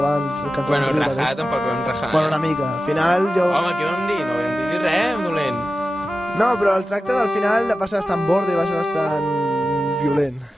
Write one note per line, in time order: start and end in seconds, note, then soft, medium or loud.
0.00 7.88 G3 soft
0.00 0.47 D4 medium
0.45 1.11 C4 medium
1.39 2.04 A#3 medium
2.32 2.89 D4 medium
2.87 2.98 D#4 medium
2.97 3.07 D4 medium
3.06 3.16 C4 medium
3.15 3.27 D4 medium
3.25 4.19 F4 medium
4.18 5.11 D#4 medium
5.13 5.21 D4 medium
5.19 5.29 D#4 medium
5.28 6.10 D4 medium
6.08 6.77 F4 medium
7.05 7.75 G4 medium
7.99 8.07 G#4 medium
8.05 10.17 G3 soft
8.05 9.09 G4 medium
9.08 10.10 A#4 medium
10.08 10.17 G#4 medium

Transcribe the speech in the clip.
van, que ens Bueno, vam riure rajar d'ells- tampoc vam rajar. Bueno, eh? una mica. Al final jo... Home, què vam dir? No vam dir res, dolent. No, però el tracte del final va ser bastant borde, va ser bastant violent.